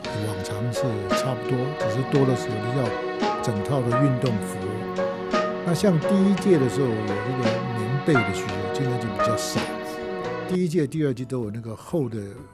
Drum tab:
CC |x-----|------|------|------|
RD |-xxxxx|xxxxxx|xxxxxx|xxxxxx|
SD |---o--|---o--|---o--|---o--|
BD |o-----|o-----|o-----|o-----|

CC |------|
RD |xxxxxx|
SD |---o--|
BD |o-----|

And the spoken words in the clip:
往常是差不多，只是多了是有的叫整套的运动服。那像第一届的时候有这个棉被的需求，现在就比较少。是，第一届、第二届都有那个厚的